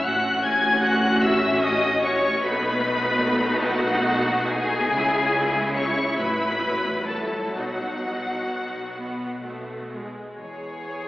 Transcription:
0.05 2.41 A1 loud
0.05 2.40 A2 loud
0.05 2.40 C#4 loud
0.05 2.40 F#4 loud
0.05 0.43 F#5 loud
0.05 0.44 F#6 loud
0.44 0.83 G#5 loud
0.44 0.84 G#6 loud
0.83 1.23 F#5 loud
0.83 1.23 F#6 loud
1.23 1.63 E5 loud
1.23 1.63 E6 loud
1.63 2.03 D#5 loud
1.63 2.04 D#6 loud
2.04 2.45 C#5 loud
2.04 2.44 C#6 loud
2.44 4.88 B1 loud
2.44 4.88 B2 loud
2.44 4.89 A3 loud
2.44 4.89 D#4 loud
2.44 3.69 B4 loud
2.44 3.69 B5 loud
3.69 4.51 F#4 loud
3.69 4.51 F#5 loud
4.50 5.75 G#4 loud
4.50 5.75 G#5 loud
4.92 6.15 C#2 loud
4.92 6.16 C#3 loud
4.92 6.15 G#3 medium
4.92 7.53 E4 loud
5.75 6.17 C#5 loud
5.75 6.17 C#6 loud
6.17 7.56 A1 medium
6.17 7.57 A2 medium
6.17 8.84 F#3 medium
6.17 7.08 B4 loud
6.17 7.09 B5 loud
7.08 7.57 A4 medium
7.08 7.55 A5 medium
7.56 10.10 B1 medium
7.56 10.10 B2 medium
7.56 8.84 D#4 medium
7.56 9.88 F#4 medium
7.56 9.91 F#5 loud
8.98 9.41 B3 medium
9.46 9.91 A3 medium
9.93 10.37 G#3 medium
10.36 11.08 E2 loud
10.36 11.08 G#4 medium
10.36 11.08 C#5 medium

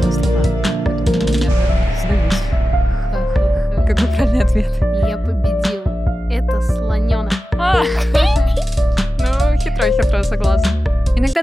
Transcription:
0.00 0.22 A#1 loud
0.00 1.50 A#2 loud
0.00 0.03 D3 medium
0.00 1.45 D3 medium
0.00 1.07 D3 medium
0.00 0.23 F3 medium
0.00 0.44 A#3 medium
0.00 1.45 A#3 medium
0.00 0.65 D4 loud
0.00 1.45 F4 medium
0.00 1.02 A#4 loud
0.00 1.45 D5 medium
0.00 0.42 D5 medium
0.00 kick loud
0.00 closed hi-hat medium
0.23 0.43 A#1 loud
0.23 1.05 F3 medium
0.23 closed hi-hat medium
0.44 0.64 A#1 loud
0.44 0.85 A#3 medium
0.44 0.83 E5 medium
0.44 kick loud
0.44 closed hi-hat medium
0.65 1.48 D4 loud
0.65 snare loud
0.65 clap medium
0.65 closed hi-hat medium
0.86 1.06 A#1 loud
0.86 1.48 A#3 medium
0.86 1.05 D5 medium
0.86 kick medium
0.86 cross-stick medium
1.06 1.47 A#1 loud
1.06 1.48 F3 medium
1.06 1.46 A#4 medium
1.06 kick loud
1.06 snare medium
1.06 closed hi-hat medium
1.14 snare medium
1.21 snare medium
1.27 1.48 D3 medium
1.27 snare medium
1.27 closed hi-hat medium
1.27 open hi-hat medium
1.33 snare loud
1.33 closed hi-hat medium
1.38 snare medium
1.38 closed hi-hat medium
1.43 closed hi-hat soft
1.48 1.68 D1 loud
1.48 1.67 D5 medium
1.48 kick loud
1.48 downlifter medium
1.69 2.09 D1 loud
1.69 2.08 E5 medium
1.69 kick medium
2.11 2.51 D1 loud
2.11 2.50 D5 medium
2.11 kick loud
2.32 snare loud
2.32 clap medium
2.52 2.72 D1 loud
2.52 2.71 E5 medium
2.52 kick medium
2.73 3.33 D1 loud
2.73 3.12 F5 medium
2.73 kick loud
3.15 3.34 C5 loud
3.36 3.56 F1 loud
3.36 3.75 D5 medium
3.36 kick loud
3.36 cross-stick medium
3.57 3.77 D1 loud
3.77 4.17 D2 loud
3.77 4.17 E5 medium
3.77 kick loud
3.98 snare loud
3.98 clap medium
4.19 4.39 D1 loud
4.19 4.38 D5 medium
4.19 kick medium
4.19 cross-stick medium
4.40 4.80 D1 loud
4.40 4.79 C5 medium
4.40 kick loud
4.82 5.02 A#1 loud
4.82 5.01 D5 medium
4.82 kick loud
5.02 5.25 A#1 loud
5.02 5.42 E5 medium
5.02 kick medium
5.23 5.35 F2 loud
5.34 5.44 A#1 medium
5.44 5.64 A#1 loud
5.44 5.83 D5 medium
5.44 kick loud
5.65 snare loud
5.65 clap medium
5.86 6.06 A#1 loud
5.86 6.05 E5 medium
5.86 kick medium
6.07 6.67 A#1 loud
6.07 6.46 F5 medium
6.07 kick loud
6.48 6.67 C5 loud
6.69 6.89 A#1 loud
6.69 7.08 D5 medium
6.69 kick loud
6.90 7.10 A#1 loud
7.11 7.31 A#1 loud
7.11 7.50 E5 medium
7.11 kick loud
7.32 snare loud
7.32 clap medium
7.52 7.72 A#1 loud
7.52 7.71 D5 medium
7.52 kick medium
7.52 cross-stick medium
7.73 8.13 A#1 loud
7.73 8.12 A#4 medium
7.73 kick medium
8.15 8.35 D1 loud
8.15 8.34 D5 medium
8.15 kick loud
8.15 closed hi-hat medium
8.36 8.76 D1 loud
8.36 8.75 E5 medium
8.36 kick medium
8.36 closed hi-hat medium
8.57 closed hi-hat soft
8.62 closed hi-hat medium
8.67 closed hi-hat medium
8.72 closed hi-hat medium
8.77 9.17 D1 loud
8.77 9.16 D5 medium
8.77 kick loud
8.77 closed hi-hat medium
8.98 snare loud
8.98 clap medium
8.98 closed hi-hat medium
9.19 9.39 D1 loud
9.19 9.38 E5 medium
9.19 kick medium
9.19 closed hi-hat medium
9.26 closed hi-hat medium
9.33 closed hi-hat medium
9.40 10.00 D1 loud
9.40 9.79 F5 medium
9.40 kick loud
9.40 closed hi-hat medium
9.60 closed hi-hat medium
9.82 10.01 C5 loud
9.82 closed hi-hat medium
10.02 10.22 F1 loud
10.02 10.42 D5 medium
10.02 kick medium
10.02 cross-stick medium
10.02 closed hi-hat medium
10.23 10.43 D1 loud
10.23 closed hi-hat medium
10.44 10.84 D2 loud
10.44 10.83 E5 medium
10.44 kick loud
10.44 closed hi-hat medium
10.64 snare loud
10.64 clap loud
10.64 closed hi-hat medium
10.86 11.06 D1 loud
10.86 11.05 D5 medium
10.86 kick medium
10.86 cross-stick medium
11.06 11.33 D1 loud
11.06 11.33 C5 medium
11.06 kick loud
11.06 closed hi-hat medium
11.27 open hi-hat medium

